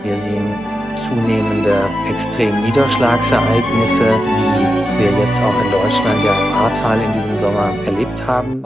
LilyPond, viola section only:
\new Staff \with { instrumentName = "Viola section" } { \time 2/4 \key a \dorian \tempo 4 = 99 << { d'4 d'4 | c'4 e'4~ | e'4 e'8 g'8 | \key g \lydian fis'2 |
d'4 d'4~ | d'2 | fis'4 e'8 r8 | } \\ { a4 b8 d'8 | c'2 | b2 | a4 cis'4 |
b4 d'8 cis'8 | b4 b4 | a4 cis'8 r8 | } >> }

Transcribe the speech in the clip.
Wir sehen zunehmende Extremniederschlagsereignisse wie wir jetzt auch in Deutschland ja im Ahrtal in diesem Sommer erlebt haben.